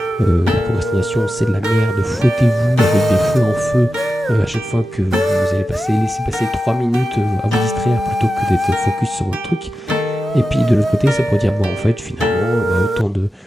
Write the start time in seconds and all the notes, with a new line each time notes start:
Already playing: A#2 G4 A4 A#4
0.46 A#2 A4 A#4, taiko rim, taiko high
1.63 A#4, taiko rim
2.20 G4 D5
2.77 D#3 A4 D#5, taiko rim, taiko high
3.36 D5
3.94 A#4 D5
4.32 A#4
4.54 G4
5.12 A4 D5, taiko rim, taiko high
5.71 G5
6.32 A#4 G5, taiko rim
6.92 G4 G5
7.51 G3 A4 G5, taiko rim, taiko high
8.72 A#4
9.33 G4
9.88 D#3 A4 D#5, taiko rim, taiko high
11.06 A#4 D5, taiko rim
11.64 G4
12.20 A#2 A4 A#4, taiko rim, taiko high